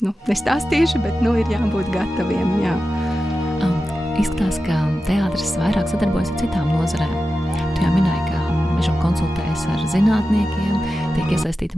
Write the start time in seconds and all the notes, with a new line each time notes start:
0.21 D#2 D#4 A#4 F#5 A#5
0.85 D#6
1.45 G#5
2.67 F#5
3.81 E6
3.89 F5
4.50 D#5
5.12 D#2 F4 A#4 D5
6.34 F5
7.55 A#5
8.48 G#5
8.80 F#5
9.11 G#5
10.02 D#2 F#4 A#4 A#5
11.23 D#6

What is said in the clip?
nu, nestāstīšu, bet nu, ir jābūt gataviem. Jā. Um, izskatās, ka teātris vairāk sadarbojas ar citām nozarēm. Tu jau minēji, ka brīžam konsultējas ar zinātniekiem, tiek iesaistīti